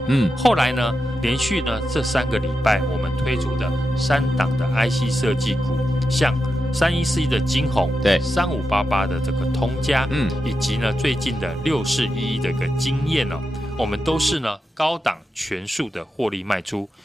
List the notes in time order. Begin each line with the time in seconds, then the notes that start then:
Already playing: C2 C3 C4 C5
1.32 G4
3.35 F4
9.58 G#3 G#4
14.11 D#4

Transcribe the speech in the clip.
嗯，后来呢，连续呢这三个礼拜，我们推出的三档的 IC 设计股，像 三一四一的金红，对，三五八八的这个通家，嗯，以及呢最近的六四一一的一个经验哦，我们都是呢高档全数的获利卖出，